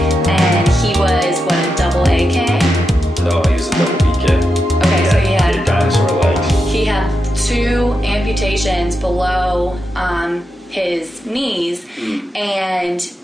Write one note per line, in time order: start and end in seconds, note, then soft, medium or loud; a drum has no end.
0.00 0.15 D#2 loud
0.00 0.62 D#3 medium
0.00 0.38 A#3 medium
0.00 2.01 C#4 medium
0.00 2.01 D#4 medium
0.00 0.93 G4 medium
0.00 2.01 G4 medium
0.00 2.01 A#4 medium
0.00 2.02 A#4 medium
0.00 2.01 D#5 medium
0.00 2.01 G5 medium
0.00 2.01 C#6 medium
0.11 0.66 C#4 medium
0.11 closed hi-hat medium
0.25 0.39 F2 medium
0.25 closed hi-hat medium
0.38 0.60 G2 medium
0.38 1.77 A#3 medium
0.38 snare loud
0.38 closed hi-hat medium
0.52 closed hi-hat medium
0.66 0.87 A#2 medium
0.66 1.21 C#4 medium
0.66 kick medium
0.66 closed hi-hat medium
0.80 closed hi-hat soft
0.94 1.15 D#2 medium
0.94 1.49 G4 medium
0.94 closed hi-hat medium
1.08 closed hi-hat medium
1.22 2.11 C#4 medium
1.22 closed hi-hat medium
1.36 closed hi-hat soft
1.50 2.11 G4 medium
1.50 snare medium
1.50 closed hi-hat medium
1.64 closed hi-hat medium
1.78 2.06 C2 medium
1.78 2.11 A#3 soft
1.78 closed hi-hat medium
1.91 closed hi-hat soft
2.04 2.37 F2 loud
2.04 4.23 C4 medium
2.04 4.23 D#4 medium
2.04 4.24 F4 medium
2.04 6.46 G#4 medium
2.04 4.24 G#4 medium
2.04 6.46 D#5 medium
2.04 6.46 F5 medium
2.04 6.46 C6 medium
2.04 kick loud
2.04 closed hi-hat medium
2.19 closed hi-hat soft
2.33 closed hi-hat medium
2.47 2.58 G#2 medium
2.47 closed hi-hat medium
2.61 2.82 F2 medium
2.61 snare loud
2.61 closed hi-hat medium
2.75 closed hi-hat medium
2.89 3.10 D#2 medium
2.89 kick medium
2.89 closed hi-hat medium
3.03 closed hi-hat soft
3.17 3.38 F2 medium
3.17 closed hi-hat medium
3.31 closed hi-hat soft
3.44 kick medium
3.44 closed hi-hat medium
3.58 closed hi-hat soft
3.72 3.83 F3 medium
3.72 snare medium
3.72 closed hi-hat medium
3.87 closed hi-hat medium
4.00 4.10 F2 medium
4.00 kick medium
4.00 closed hi-hat medium
4.14 4.24 C2 medium
4.14 closed hi-hat soft
4.26 4.59 F2 medium
4.26 5.63 C4 medium
4.26 5.63 D#4 medium
4.26 5.64 F4 medium
4.26 5.64 G#4 medium
4.26 kick medium
4.26 closed hi-hat medium
4.42 closed hi-hat soft
4.56 closed hi-hat medium
4.69 4.80 D#2 medium
4.69 closed hi-hat medium
4.83 5.11 F2 medium
4.83 snare loud
4.83 closed hi-hat medium
4.98 closed hi-hat medium
5.11 5.41 G#2 medium
5.11 kick medium
5.11 closed hi-hat medium
5.25 closed hi-hat soft
5.39 5.60 F3 medium
5.39 kick medium
5.39 closed hi-hat medium
5.39 high tom soft
5.53 closed hi-hat soft
5.66 5.87 F2 medium
5.66 5.92 F5 medium
5.66 closed hi-hat medium
5.66 mid tom medium
5.80 5.94 C4 soft
5.80 5.93 G#4 medium
5.80 closed hi-hat soft
5.80 mid tom medium
5.93 6.05 G#2 medium
5.93 6.07 A#4 medium
5.93 6.20 G#5 medium
5.93 closed hi-hat medium
5.93 mid tom medium
6.08 6.22 D#4 medium
6.08 6.21 C5 medium
6.08 closed hi-hat medium
6.22 6.32 F2 medium
6.22 6.35 G4 soft
6.22 6.35 D#5 medium
6.22 6.48 A#5 medium
6.22 closed hi-hat medium
6.22 floor tom medium
6.35 6.46 D#2 medium
6.35 6.51 G#4 soft
6.35 6.62 F5 medium
6.35 closed hi-hat soft
6.35 floor tom medium
6.47 10.18 G#1 medium
6.47 9.48 G#3 medium
6.47 10.17 C4 medium
6.47 10.18 D#4 medium
6.47 9.48 D#4 medium
6.47 10.18 G4 medium
6.47 9.48 C5 medium
6.47 9.48 G5 medium
6.47 kick medium
6.47 open hi-hat medium
6.52 10.19 G#4 medium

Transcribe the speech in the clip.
and he was what a double AK. No, he was a double BK. Okay, he so had, he had- he had dinosaur legs. He had two amputations below um, his knees, mm. and